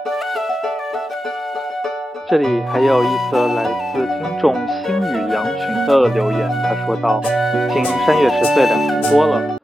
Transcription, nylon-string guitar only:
\new Staff \with { instrumentName = "Nylon-string guitar" } { \time 2/4 \key b \minor \tempo 4 = 100 r2 | r2 | b,8 d'8 fis8 d'8 | fis,8 d'8 fis8 d'8 |
fis,8 ais8 cis8 ais8 | b,8 d'8 fis8 d'8 | b,8 <b d' fis'>8 fis,8 <b d' fis'>8 | d8 <a d' fis'>8 a,8 <a d' fis'>8 | }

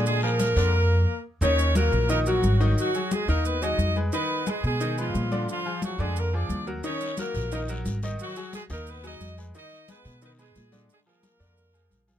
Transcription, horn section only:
\new Staff \with { instrumentName = "Horn section" } { \time 4/4 \key ees \minor \tempo 4 = 177 <aes aes'>8 <bes bes'>2. r8 | <des' des''>4 <bes bes'>4 <bes bes'>8 <ges ges'>4. | <ges ges'>4 <aes aes'>8 <bes bes'>8 <ces' ces''>8 <ees' ees''>4 r8 | <ces' ces''>4 <aes aes'>8 <aes aes'>4 <f f'>4. |
<f f'>4 <ges ges'>8 <aes aes'>8 <bes bes'>8 <d' d''>4 r8 | <des' des''>4 <bes bes'>4 <bes bes'>8 r4. | <ges ges'>4 <aes aes'>8 <bes bes'>8 <ces' ces''>8 <ees' ees''>4 r8 | <ees' ees''>4 <ces' ces''>4 <ces' ces''>8 <aes aes'>4. |
<aes aes'>8 <bes bes'>2. r8 | }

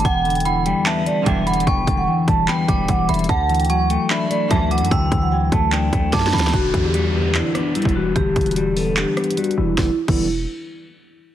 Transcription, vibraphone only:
\new Staff \with { instrumentName = "Vibraphone" } { \time 4/4 \key e \minor \tempo 4 = 148 fis''8. g''16 fis''8 g''8 e''8 d''8 r8 fis''8 | g''8. fis''16 g''8 a''8 g''4 fis''8 e''8 | fis''8. g''16 fis''8 g''8 e''8 d''8 e''8 fis''8 | r8. fis''16 g''8 a''8 g''4 a''4 |
fis'8. g'16 fis'8 g'8 e'8 d'8 e'8 fis'8 | g'8. fis'16 g'8 a'8 g'4 fis'8 e'8 | e'16 r8 e'8 r2 r8. | }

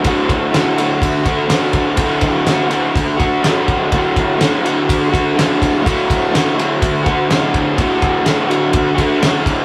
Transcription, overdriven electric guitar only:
\new Staff \with { instrumentName = "Overdriven electric guitar" } { \clef bass \time 4/4 \key d \major \tempo 4 = 124 <d, a, d a fis'>4 <a, d a fis'>8 <d a fis'>4 <d a fis'>8 <d, a, d a fis'>4 | <d, a, d a fis'>4 <a, d a fis'>8 <d a fis'>4 <d a fis'>8 <d, a, d a fis'>4 | <d, a, d a fis'>4 <a, d a fis'>8 <d a fis'>4 <d a fis'>8 <d, a, d a fis'>4 | <d, a, d a fis'>4 <a, d a fis'>8 <d a fis'>4 <d a fis'>8 <d, a, d a fis'>4 |
<d, a, d a fis'>4 <a, d a fis'>8 <d a fis'>4 <d a fis'>8 <d, a, d a fis'>4 | }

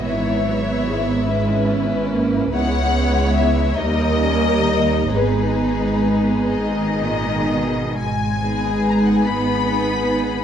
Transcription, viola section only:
\new Staff \with { instrumentName = "Viola section" } { \time 6/8 \key e \lydian \tempo 4. = 48 << { b4. cis'4. | \key gis \minor b4. ais4. | b2~ b8. r16 | r8 dis'4. dis'4 | } \\ { e8 fis8 gis8 gis8 b8 ais8 | gis4. g4. | gis2~ gis8. r16 | r8 b4. b4 | } >> }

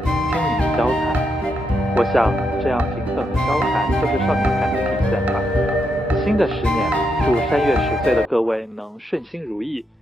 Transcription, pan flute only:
\new Staff \with { instrumentName = "Pan flute" } { \time 6/8 \key g \minor \tempo 4. = 73 g''8 f''8 ees''8 ees''8 ees''8 d''8 | d''2~ d''8 r8 | g''8 f''8 ees''16 d''16 ees''4 c''8 | bes'2~ bes'8 r8 |
g''8 f''8 ees''16 d''16 ees''4 c''8 | }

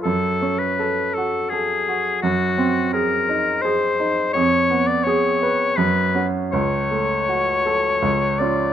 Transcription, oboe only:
\new Staff \with { instrumentName = "Oboe" } { \time 3/4 \key fis \minor \tempo 4 = 82 a'8. b'8. a'8 gis'4 | fis'4 ais'4 bis'4 | cis''8. d''16 cis''4 b'8. r16 | cis''2~ cis''8 d''8 | }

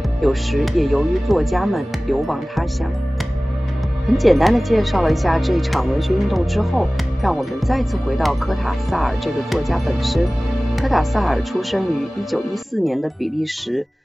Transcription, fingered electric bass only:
\new Staff \with { instrumentName = "Fingered electric bass" } { \clef bass \time 4/4 \key bes \major \tempo 4 = 95 bes,,2~ bes,,8 r4. | c,2~ c,8 g,,4. | c,2 f,8. c,8. r8 | bes,,2~ bes,,8 r8. c,8. |
bes,,2 r2 | }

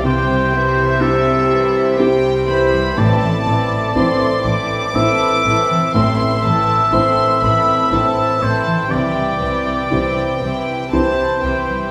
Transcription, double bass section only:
\new Staff \with { instrumentName = "Double bass section" } { \clef bass \time 3/4 \key a \minor \tempo 4 = 61 c,2. | a,,8 a,,8 a,,8 a,,8 a,,8 a,,8 | a,,8 a,,8 a,,8 a,,8 a,,8 a,,8 | c,8 c,8 c,8 c,8 c,8 c,8 | }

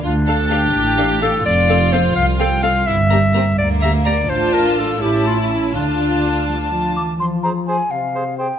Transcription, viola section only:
\new Staff \with { instrumentName = "Viola section" } { \time 6/8 \key d \minor \tempo 4. = 84 r8 <d' a'>8 <d' a'>8 r8 <d' a'>8 <d' a'>8 | r8 <c' a'>8 <c' a'>8 r8 <c' a'>8 <c' a'>8 | r8 <bes g'>8 <bes g'>8 r8 <bes g'>8 <bes g'>8 | <d' f'>4. <cis' e'>4. |
<d' f'>2~ <d' f'>8 r8 | \key f \minor r2. | }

